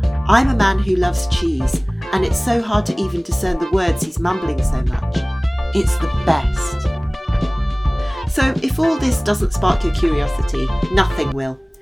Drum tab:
HH |x-x-x-x-x-o-x-x-|x-x-x-x-x-o-x-x-|x-x-x-x-x-o-x-x-|x-x-x-x-x-o-x-x-|
SD |----o-------o-o-|----o-o-----o-o-|----o-------o-o-|----o-o-----o-o-|
BD |o-o---o--o------|o--o---o--oo-o--|o-o---o--o------|o--o---o--oo-o--|

HH |x-x-x-x-x-o-x-x-|
SD |----o-o-----o-o-|
BD |o-o---o--o------|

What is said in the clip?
I'm a man who loves cheese, and it's so hard to even discern the words he's mumbling so much. It's the best. So, if all this doesn't spark your curiosity, nothing will.